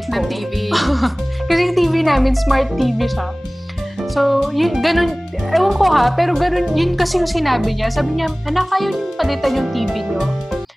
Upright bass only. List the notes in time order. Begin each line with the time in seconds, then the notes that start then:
0.01 E2
0.11 C2
0.21 A2
0.54 G2
0.86 D2
1.18 C2
1.51 A#1
1.82 F1
2.15 G1
2.48 A1
2.79 C2
3.12 D#2
3.44 F2
3.77 G2
4.09 A#2
4.41 A2
4.73 G2
5.05 F2
5.38 G2
5.70 D2
5.81 A#1
5.91 G1
6.02 C2
6.34 G1
6.66 F1
6.99 E1
7.30 A1
7.64 F1
7.95 C2
8.27 A1
9.23 F2
9.44 muted upright bass stroke
9.55 G2
9.87 E2
10.19 C2
10.40 muted upright bass stroke
10.51 A1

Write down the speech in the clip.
ko. Ng TV. Kasi yung TV namin, smart TV siya. So, yun, ganun, ewan ko ha, pero ganun, yun kasi yung sinabi niya. Sabi niya, anak, ayaw yung palitan yung TV niyo.